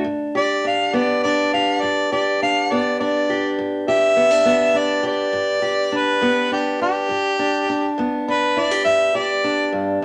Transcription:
Already playing: steel-string acoustic guitar D4
0.04 steel-string acoustic guitar G2
0.35 steel-string acoustic guitar G4, harmonica D5
0.65 steel-string acoustic guitar D4, harmonica F5
0.93 steel-string acoustic guitar G2 B3, harmonica D5
1.23 steel-string acoustic guitar D4, harmonica D5
1.53 steel-string acoustic guitar G4, harmonica F5
1.81 steel-string acoustic guitar G2, harmonica D5
2.12 steel-string acoustic guitar G4, harmonica D5
2.42 steel-string acoustic guitar D4, harmonica F5
2.71 steel-string acoustic guitar G2 B3, harmonica D5
2.99 steel-string acoustic guitar D4, harmonica D5
3.30 steel-string acoustic guitar G4
3.59 steel-string acoustic guitar G2
3.88 steel-string acoustic guitar G4, harmonica E5
4.17 steel-string acoustic guitar B3
4.31 steel-string acoustic guitar D4
4.44 steel-string acoustic guitar G2 B3
4.74 steel-string acoustic guitar D4, harmonica D5
5.03 steel-string acoustic guitar G4, harmonica D5
5.33 steel-string acoustic guitar G2
5.62 steel-string acoustic guitar G4
5.92 steel-string acoustic guitar D4
5.97 harmonica B4
6.21 steel-string acoustic guitar G2 B3
6.52 steel-string acoustic guitar D4, harmonica G4
6.81 steel-string acoustic guitar D4, harmonica G4
7.09 steel-string acoustic guitar G2
7.39 steel-string acoustic guitar D4
7.69 steel-string acoustic guitar D4
7.98 steel-string acoustic guitar G2 B3
8.28 steel-string acoustic guitar D4, harmonica B4
8.57 steel-string acoustic guitar E4, harmonica D5
8.71 steel-string acoustic guitar G4
8.85 steel-string acoustic guitar G2, harmonica E5
9.15 steel-string acoustic guitar G4, harmonica D5
9.44 steel-string acoustic guitar D4
9.72 steel-string acoustic guitar G2

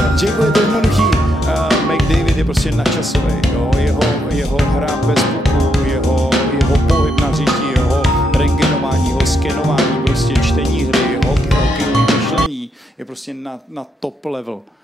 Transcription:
Already playing: analog synth bass D#2, analog synth pad C#3 D#3 D#4 G4, analog polysynth A#3 C#4 F4, synth bell F6
0.00 analog polysynth G4
0.11 muted conga
0.26 analog polysynth A#3 C#4 F4 G4, closed hi-hat, high conga
0.41 analog synth bass D#3, closed hi-hat
0.55 analog polysynth A#3 C#4 F4 A#4, synth bell D#6, snare, clap, closed hi-hat, high conga
0.70 closed hi-hat, muted conga
0.84 analog synth bass G2, analog polysynth A#3 C#4 F4 G4, kick, closed hi-hat, low conga
0.99 synth bell C#6, closed hi-hat
1.12 analog synth bass D#2, analog polysynth A#3 C#4 F4 A#4, kick, closed hi-hat, muted conga
1.28 muted conga
1.42 analog synth bass C#2, closed hi-hat, high conga
1.56 closed hi-hat
1.70 analog polysynth A#3 C#4 F4 G4, snare, clap, closed hi-hat, muted conga
1.85 muted conga, high conga
2.00 analog synth bass F1, kick, open hi-hat, low conga
2.14 kick, closed hi-hat
2.28 analog synth bass A#1, analog synth pad G#3 A#3, kick, closed hi-hat, muted conga, low conga
2.57 kick, closed hi-hat, high conga
2.72 analog synth bass A#2, closed hi-hat
2.85 analog polysynth C4 C#4 D#4 G#4, snare, clap, closed hi-hat, muted conga, high conga
3.14 analog synth bass A#1, analog polysynth C4 C#4 D#4 G#4, kick, closed hi-hat, low conga
3.29 closed hi-hat
3.43 analog synth bass C#2, analog polysynth C4 C#4 D#4 F4, kick, closed hi-hat
3.59 muted conga
3.73 analog synth bass D#2, kick, closed hi-hat, high conga
3.87 closed hi-hat
4.01 analog synth bass A#2, snare, clap, closed hi-hat, muted conga
4.16 muted conga, high conga
4.30 analog synth bass A#1, open hi-hat, low conga
4.45 analog synth bass F1, closed hi-hat
4.58 analog synth bass A#1, analog polysynth C4 C#4 D#4 G#4, kick, closed hi-hat, muted conga, low conga
4.73 muted conga
4.87 analog polysynth C4 C#4 D#4 G4, closed hi-hat, high conga
5.03 analog synth bass A#2, closed hi-hat
5.16 analog polysynth C4 C#4 D#4 G#4, snare, clap, closed hi-hat, muted conga, high conga
5.31 muted conga
5.45 analog synth bass D#2, analog polysynth C4 C#4 D#4 G#4, kick, closed hi-hat, low conga
5.60 closed hi-hat
5.74 analog synth bass C#2, analog polysynth C4 C#4 D#4 G#4, kick, closed hi-hat, muted conga
5.89 closed hi-hat, muted conga
6.04 analog synth bass D#2, closed hi-hat, high conga
6.18 closed hi-hat
6.31 analog polysynth C4 C#4 D#4 G#4, snare, clap, closed hi-hat, muted conga
6.47 muted conga, high conga
6.60 analog synth bass D#2, analog synth pad D#3 G4, analog polysynth A#3 C#4 F4 G4, kick, open hi-hat, low conga
6.75 kick, closed hi-hat
6.90 synth bell C#6, kick, closed hi-hat, muted conga, low conga
7.03 muted conga
7.18 kick, closed hi-hat, high conga
7.33 analog synth bass D#3, closed hi-hat
7.47 analog polysynth A#3 C#4 F4 G4, synth bell D#6, snare, clap, closed hi-hat, high conga
7.62 muted conga
7.76 analog synth bass D#2, analog polysynth A#3 C#4 F4 G4, kick, closed hi-hat, low conga
7.90 closed hi-hat
8.04 analog synth bass C#2, analog polysynth A#3 C#4 F4 A#4, synth bell A#5, kick, closed hi-hat
8.20 muted conga
8.34 analog synth bass D#2, kick, closed hi-hat, high conga
8.48 closed hi-hat
8.62 analog synth bass D#3, snare, clap, closed hi-hat, muted conga
8.77 muted conga, high conga
8.91 analog synth bass F2, open hi-hat, low conga
9.06 analog synth bass A#1, closed hi-hat
9.20 analog synth bass D#2, analog polysynth A#3 C#4 F4 G4, kick, closed hi-hat, muted conga, low conga
9.33 closed hi-hat, muted conga
9.49 analog polysynth A#3 C#4 F4 G4, closed hi-hat, high conga
9.64 analog synth bass D#3, closed hi-hat
9.78 analog polysynth A#3 C#4 F4 G4, snare, clap, closed hi-hat, muted conga, high conga
10.07 analog synth bass A#2, analog polysynth A#3 C#4 F4 G4, kick, closed hi-hat, low conga
10.21 closed hi-hat
10.35 analog synth bass D#2, analog polysynth A#3 C#4 F4 G4, kick, closed hi-hat, muted conga
10.50 closed hi-hat
10.65 analog synth bass C#2, closed hi-hat, high conga
10.79 closed hi-hat
10.93 analog polysynth A#3 C#4 F4 G4, snare, clap, closed hi-hat
11.08 muted conga, high conga
11.22 analog synth bass F1, kick, open hi-hat, low conga
11.37 kick, closed hi-hat
11.51 analog synth bass A#1, analog synth pad C#3 G#3 A#3, analog polysynth C4 C#4 D#4 G#4, synth bell C6, kick, crash, muted conga, low conga
11.65 muted conga
11.80 analog polysynth C4 C#4 D#4 F4, closed hi-hat, high conga
11.95 analog synth bass A#2, synth bell C#6, closed hi-hat
12.09 snare, clap, closed hi-hat, muted conga, high conga
12.24 analog polysynth C4 C#4 D#4 G4, muted conga
12.38 analog synth bass A#1, synth bell D#6, closed hi-hat, low conga

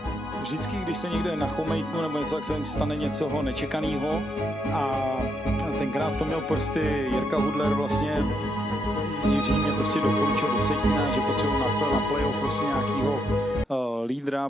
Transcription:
Already playing: ambient pad B3 G#5 D#6, violin section B5 C6 F#6
0.04 double bass section G#1, cello section G#2, viola section G#3 D#4, violin section G#4 B4 G#5, felt piano B5, taiko
0.32 double bass section G#1, cello section G#2 G#3, viola section G#3 D#4, violin section G#4 B4
0.58 double bass section G#1, cello section G#2, viola section G#3 D#4, violin section G#4 B4 F#5
0.73 taiko
0.77 violin section C#6
0.86 double bass section G#1, cello section G#2, viola section G#3 D#4, violin section G#4 B4
1.12 double bass section G#1, cello section G#2, viola section G#3 D#4, violin section G#4 B4 G#5, taiko
1.39 double bass section G#1, cello section G#2, viola section G#3 D#4, violin section G#4 B4, felt piano C#5, taiko
1.66 double bass section G#1, cello section G#2, viola section G#3 D#4, violin section G#4 B4 B5
1.93 double bass section G#1, cello section G#2, viola section G#3 D#4, violin section G#4 B4, felt piano D#6
2.21 double bass section G#1, cello section G#2, viola section G#3 D#4, violin section G#4 B4
2.47 double bass section G#1, cello section G#2, viola section G#3 D#4, violin section G#4 B4, taiko
2.74 double bass section G#1, cello section G#2, viola section G#3 C#4, violin section G#4 C#5 E5, ambient pad G#4 C#5 G#5, taiko
3.02 double bass section G#1, cello section G#2 G#3, viola section G#3 C#4, violin section G#4 C#5
3.29 double bass section G#1, cello section G#2, viola section G#3 C#4, violin section G#4 C#5 D7
3.43 taiko
3.56 double bass section G#1, cello section G#2, viola section G#3 C#4, violin section G#4 C#5
3.82 double bass section G#1, cello section G#2, viola section G#3 C#4, violin section G#4 C#5 F#5, taiko
4.09 double bass section G#1, cello section G#2, viola section G#3 C#4, violin section G#4 C#5, taiko
4.37 double bass section G#1, cello section G#2, viola section G#3 C#4, violin section G#4 C#5 E5, felt piano E5
4.64 double bass section G#1, cello section G#2, viola section G#3 C#4, violin section G#4 C#5
4.91 double bass section G#1, cello section G#2, viola section G#3 C#4, violin section G#4 C#5
5.19 double bass section G#1, cello section G#2, viola section G#3 C#4, violin section G#4 C#5, taiko
5.45 double bass section G#1, cello section G#2, viola section G#3 C#4, violin section G#4 C#5 G#5, taiko
5.72 double bass section G#1, cello section G#2 G#3, viola section G#3 C#4, violin section G#4 C#5
5.98 double bass section G#1, cello section G#2, viola section G#3 C#4, violin section G#4 C#5 F#5
6.14 taiko
6.27 double bass section G#1, cello section G#2, viola section G#3 C#4, violin section G#4 C#5
6.53 double bass section G#1, cello section G#2, viola section G#3 C#4, violin section G#4 C#5 G#5, taiko
6.72 violin section C#7
6.82 double bass section G#1, cello section G#2, viola section G#3 C#4, violin section G#4 C#5, taiko
7.09 double bass section G#1, cello section G#2, viola section G#3 C#4, violin section G#4 C#5 C#6
7.36 double bass section G#1, cello section G#2, viola section G#3 C#4, violin section G#4 C#5
7.63 double bass section G#1, cello section G#2, viola section G#3 C#4, violin section G#4 C#5
7.89 double bass section G#1, cello section G#2, viola section G#3 C#4, violin section G#4 C#5 A5, taiko
8.15 double bass section G#1, cello section G#2, viola section G#3 D#4, ambient pad G#4 D#5 G#5, violin section G#4 B4 B5, taiko
8.29 cello section G#2, viola section D#3
8.43 double bass section G#1, cello section G#2 G#3, viola section D#3
8.56 cello section G#2, viola section G#3
8.70 double bass section G#1, cello section G#2, viola section D#3
8.83 cello section G#2, viola section G#3, taiko
8.96 double bass section G#1, cello section G#2, viola section D#3
9.23 double bass section G#1, cello section G#2, viola section G#3, felt piano D#5, violin section D#6, taiko
9.49 double bass section G#1, cello section G#2, viola section G#3, taiko
9.63 cello section G#2, viola section D#3
9.75 double bass section G#1, cello section G#2, viola section D#3, violin section C#6
9.89 cello section G#2, viola section G#3
10.02 double bass section G#1, cello section G#2, viola section D#3
10.16 cello section G#2, viola section G#3
10.29 double bass section G#1, cello section G#2, viola section D#3
10.42 cello section G#2, viola section D#3
10.55 double bass section G#1, cello section G#2, viola section G#3, taiko
10.82 double bass section G#1, cello section G#2, viola section G#3, violin section B5, taiko
10.96 cello section G#2, viola section D#3
11.10 double bass section G#1, cello section G#2 G#3, viola section D#3
11.21 viola section G#3
11.26 cello section G#2
11.36 double bass section G#1, cello section G#2, viola section D#3
11.50 cello section G#2, viola section G#3, taiko
11.64 double bass section G#1, cello section G#2, viola section D#3
11.90 double bass section G#1, cello section G#2, viola section G#3, taiko
12.18 double bass section G#1, cello section G#2, viola section G#3, taiko
12.31 cello section G#2, viola section D#3
12.45 double bass section G#1, cello section G#2, viola section D#3, violin section C#6
12.59 cello section G#2, viola section G#3
12.72 double bass section G#1, cello section G#2, viola section D#3
12.86 cello section G#2, viola section G#3
13.00 double bass section G#1, cello section G#2, viola section D#3, violin section B5
13.14 cello section G#2, viola section D#3
13.27 double bass section G#1, cello section G#2, viola section G#3, felt piano B4, taiko
13.52 double bass section G#1, cello section G#2, viola section G#3 C#4, ambient pad G#4 C#5, violin section G#4 C#5 D#5 G#6, taiko

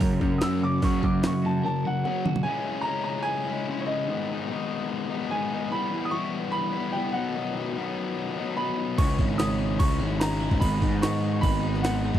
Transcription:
Already playing: clean electric guitar F#3 C#4 F#4
0.00 distorted electric guitar F#2 C#3, picked electric bass F#2, clean electric guitar A#4, kick, open hi-hat
0.21 picked electric bass F#2, distorted electric guitar F#2 C#3, clean electric guitar F#4, kick
0.38 distorted electric guitar F#2 C#3 F#3, upright piano D#6 E6, snare, open hi-hat
0.62 distorted electric guitar F#2 C#3, clean electric guitar F#4, upright piano D6
0.82 distorted electric guitar F#2 C#3 F#3, picked electric bass F#2, clean electric guitar F#3, upright piano C#6, kick, open hi-hat
1.02 distorted electric guitar F#2 C#3, clean electric guitar C#4, upright piano D6, kick
1.22 distorted electric guitar F#2 C#3, clean electric guitar F#3, snare, open hi-hat
1.27 upright piano C#6
1.42 distorted electric guitar F#2 C#3, clean electric guitar F#4, upright piano A5
1.63 distorted electric guitar F#2 C#3, clean electric guitar A#4, upright piano A5
1.84 distorted electric guitar F#2 C#3, clean electric guitar F#4, upright piano F#5
2.04 distorted electric guitar F#2 C#3 F#3, clean electric guitar F#3, upright piano F#5, high tom
2.26 distorted electric guitar F#2 C#3, clean electric guitar F#4, mid tom
2.36 floor tom
2.43 distorted electric guitar C#3 G#3, upright piano G#5
2.47 distorted electric guitar C#4 E4
2.65 distorted electric guitar G#3 C#4 E4
2.81 upright piano A#5
2.86 distorted electric guitar C#3 G#3 C#4 E4
3.04 upright piano A#5
3.23 upright piano G#5
3.47 distorted electric guitar G#3 C#4 E4
3.68 distorted electric guitar C#3 G#3 C#4 E4
3.81 upright piano C#5
3.87 distorted electric guitar C#4 E4, upright piano D#5
3.91 distorted electric guitar G#3
4.08 distorted electric guitar G#2 D#3 G#3 B3 D#4
4.28 distorted electric guitar G#3 B3 D#4
4.48 distorted electric guitar D#3 G#3 B3 D#4
5.10 distorted electric guitar G#3 B3 D#4
5.30 distorted electric guitar G#2 D#3 G#3 B3 D#4, upright piano G#5
5.51 distorted electric guitar G#3 B3 D#4
5.72 distorted electric guitar E3 G3 B3 E4, upright piano B5
5.91 distorted electric guitar G3 B3 E4
6.05 upright piano D#6
6.11 distorted electric guitar E3 G3 B3, upright piano C#6
6.15 distorted electric guitar E4
6.52 upright piano B5
6.73 distorted electric guitar G3 B3 E4
6.92 distorted electric guitar E3 G3, upright piano G5
6.97 distorted electric guitar B3 E4
7.13 distorted electric guitar F#3 B3 D#4, upright piano F#5
7.17 distorted electric guitar B2 D#3
7.34 distorted electric guitar B2 D#3 F#3 B3 D#4
7.54 distorted electric guitar F#3 B3 D#4
7.74 distorted electric guitar D#3 F#3 B3 D#4
8.36 distorted electric guitar F#3 B3 D#4
8.56 distorted electric guitar B2 D#3 F#3 B3 D#4, upright piano B5
8.77 distorted electric guitar F#3 B3 D#4
8.97 picked electric bass C#2, distorted electric guitar C#3 G#3 C#4 E4, clean electric guitar C#3, upright piano C#6, kick, crash
9.17 picked electric bass G#1, clean electric guitar G#3, distorted electric guitar G#3 C#4 E4, kick
9.37 distorted electric guitar C#3 G#3 C#4 E4, clean electric guitar G#3, upright piano D#6, snare, crash
9.59 clean electric guitar C#4
9.79 picked electric bass C#2, upright piano C#6, kick, crash
9.98 picked electric bass G#1, distorted electric guitar G#3 C#4 E4, clean electric guitar C#4
10.18 distorted electric guitar C#3 G#3 C#4 E4, upright piano A#5, snare, crash
10.39 distorted electric guitar G#3 C#4 E4, clean electric guitar E4
10.51 picked electric bass G#1, kick
10.59 picked electric bass G#1, distorted electric guitar G#2 D#3 G#3 B3 D#4, clean electric guitar G#2, upright piano B5, kick, crash
10.80 picked electric bass G#2, clean electric guitar D#3, distorted electric guitar G#3 B3 D#4, kick
11.00 distorted electric guitar D#3 G#3 B3 D#4, clean electric guitar G#3, upright piano C#6, snare, crash
11.23 clean electric guitar B3
11.33 upright piano C#6
11.41 picked electric bass G#1, clean electric guitar D#4, upright piano B5, kick, crash
11.61 distorted electric guitar G#3 B3 D#4, clean electric guitar B3
11.75 snare
11.83 distorted electric guitar G#2 D#3 G#3 B3 D#4, clean electric guitar D#4, upright piano F#5, snare, crash
12.04 distorted electric guitar G#3 B3 D#4, clean electric guitar G#4
12.15 picked electric bass F#1, kick

